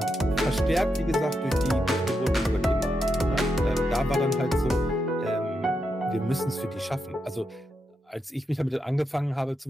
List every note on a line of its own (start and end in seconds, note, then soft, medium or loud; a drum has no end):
0.00 0.18 F#3 loud
0.00 2.61 A3 medium
0.00 2.61 C#4 medium
0.00 0.19 F#4 medium
0.00 5.60 F#4 medium
0.00 0.20 A4 medium
0.00 0.31 C#5 loud
0.00 0.37 F#5 medium
0.00 closed hi-hat medium
0.08 closed hi-hat medium
0.14 closed hi-hat medium
0.18 0.56 F#1 loud
0.18 0.26 F#3 medium
0.18 0.26 F#4 medium
0.18 0.27 A4 medium
0.18 0.27 E5 medium
0.18 kick medium
0.18 closed hi-hat medium
0.28 0.48 F#3 medium
0.28 0.48 F#4 medium
0.28 0.49 A4 medium
0.28 0.49 C#5 medium
0.39 0.54 A4 medium
0.39 snare loud
0.39 clap medium
0.39 closed hi-hat medium
0.56 1.12 F#1 loud
0.56 0.94 F#3 medium
0.56 0.95 F#4 medium
0.56 0.95 A4 medium
0.56 0.73 C#5 medium
0.56 0.96 C#5 medium
0.56 kick loud
0.56 closed hi-hat medium
0.77 1.12 C#5 medium
0.77 closed hi-hat medium
0.95 closed hi-hat medium
1.12 1.51 F#3 loud
1.12 1.51 F#4 medium
1.12 1.49 A4 loud
1.12 1.52 A4 medium
1.12 1.52 E5 loud
1.12 closed hi-hat medium
1.32 closed hi-hat medium
1.51 1.69 F#1 loud
1.51 1.67 B4 medium
1.51 kick loud
1.51 closed hi-hat medium
1.56 closed hi-hat medium
1.61 closed hi-hat medium
1.66 1.94 F#3 medium
1.66 1.95 F#4 medium
1.66 1.85 C#5 medium
1.66 closed hi-hat soft
1.70 2.06 F#2 loud
1.70 1.95 A4 medium
1.70 1.96 C#5 medium
1.70 kick medium
1.70 closed hi-hat medium
1.89 2.05 A4 medium
1.89 snare loud
1.89 clap medium
1.89 closed hi-hat medium
2.06 2.44 F#3 medium
2.06 2.45 F#4 medium
2.06 2.45 A4 medium
2.06 2.23 C#5 medium
2.06 2.46 C#5 medium
2.06 snare medium
2.06 closed hi-hat medium
2.26 2.44 F#1 loud
2.26 2.41 C#5 medium
2.26 kick loud
2.26 closed hi-hat medium
2.35 snare medium
2.35 clap medium
2.45 2.63 F#1 loud
2.45 kick loud
2.45 cross-stick medium
2.45 closed hi-hat medium
2.62 3.18 E1 loud
2.62 3.01 E3 loud
2.62 5.61 E3 medium
2.62 5.61 B3 medium
2.62 3.01 E4 loud
2.62 3.02 F#4 medium
2.62 5.61 G#4 medium
2.62 3.02 G#4 loud
2.62 2.79 E5 loud
2.62 kick loud
2.62 closed hi-hat medium
2.82 2.98 D5 medium
2.82 closed hi-hat medium
3.01 3.37 E5 medium
3.01 closed hi-hat medium
3.08 closed hi-hat medium
3.14 closed hi-hat medium
3.18 3.56 E1 loud
3.18 3.26 E3 medium
3.18 3.26 E4 medium
3.18 3.27 F#4 medium
3.18 3.27 G#4 medium
3.18 kick medium
3.18 closed hi-hat medium
3.28 3.48 E3 medium
3.28 3.48 E4 medium
3.28 3.49 F#4 medium
3.28 3.49 B4 medium
3.39 3.54 G#4 medium
3.39 snare loud
3.39 clap medium
3.39 closed hi-hat medium
3.56 4.12 E1 loud
3.56 3.94 E3 medium
3.56 3.95 E4 medium
3.56 3.95 F#4 medium
3.56 3.73 B4 medium
3.56 3.96 B4 medium
3.56 kick loud
3.56 closed hi-hat medium
3.76 4.12 B4 medium
3.76 closed hi-hat medium
3.95 closed hi-hat medium
4.12 4.51 E3 loud
4.12 4.51 E4 medium
4.12 4.52 F#4 medium
4.12 4.49 G#4 loud
4.12 4.52 B4 loud
4.12 closed hi-hat medium
4.32 closed hi-hat medium
4.51 4.69 E1 loud
4.51 4.67 A4 medium
4.51 kick loud
4.51 closed hi-hat medium
4.68 4.89 E1 loud
4.68 4.94 E3 medium
4.68 4.95 E4 medium
4.68 4.95 F#4 medium
4.68 4.96 G#4 medium
4.68 4.85 B4 medium
4.68 kick medium
4.68 open hi-hat medium
4.89 5.04 G#4 medium
5.06 5.44 E3 medium
5.06 5.45 E4 medium
5.06 5.45 F#4 medium
5.06 5.46 G#4 medium
5.06 5.23 B4 medium
5.26 5.61 E5 medium
5.62 8.61 F#2 medium
5.62 5.82 F#3 loud
5.62 8.61 F#3 medium
5.62 8.61 C#4 medium
5.62 5.82 F#4 medium
5.62 8.61 A4 medium
5.62 5.83 A4 medium
5.62 5.83 C#5 loud
5.62 5.79 F#5 loud
5.83 5.98 E5 medium
5.90 6.10 F#3 medium
5.90 6.10 F#4 medium
5.90 6.11 A4 medium
5.90 6.11 B4 medium
6.01 6.36 F#5 medium
6.19 6.26 F#3 medium
6.19 6.26 F#4 medium
6.19 6.27 A4 medium
6.19 6.27 C#5 medium
6.28 6.79 F#3 medium
6.28 6.79 F#4 medium
6.28 6.80 A4 medium
6.28 6.80 C#5 medium
6.39 6.54 A4 medium
6.57 6.73 C#5 medium
6.76 7.12 C#5 medium
7.12 7.32 F#3 loud
7.12 7.32 F#4 medium
7.12 7.49 A4 loud
7.12 7.33 A4 medium
7.12 7.33 E5 loud
7.40 7.60 F#3 medium
7.40 7.61 F#4 medium
7.40 7.61 A4 medium
7.40 7.62 B4 medium
7.51 7.66 B4 medium
7.69 7.94 F#3 medium
7.69 7.95 F#4 medium
7.69 7.95 A4 medium
7.69 7.85 C#5 medium
7.69 7.96 C#5 medium
7.88 8.04 A4 medium
8.06 8.44 F#3 medium
8.06 8.45 F#4 medium
8.06 8.45 A4 medium
8.06 8.46 B4 medium
8.06 8.23 C#5 medium
8.26 8.41 C#5 medium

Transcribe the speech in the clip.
verstärkt, wie gesagt, durch die, durch die Geburt unserer Kinder. Ne? Ähm, da war dann halt so, ähm, wir müssen es für die schaffen. Also als ich mich damit angefangen habe zu